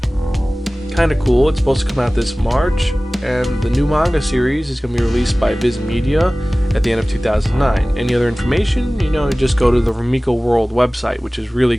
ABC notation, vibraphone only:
X:1
M:4/4
L:1/16
Q:"Swing 16ths" 1/4=97
K:Em
V:1 name="Vibraphone"
[G,DEFB]3 [G,DEFB]4- [G,DEFB] [G,DEFB]6 z2 | [G,DEFB]6 [G,DEFB]3 z [G,DEFB]2 z4 | [G,DEFB]3 [G,DEFB]4- [G,DEFB] [G,DEFB]6 z2 | [G,DEFB]6 [G,DEFB]3 z [G,DEFB]4 [_A,_E=FGc]2 |]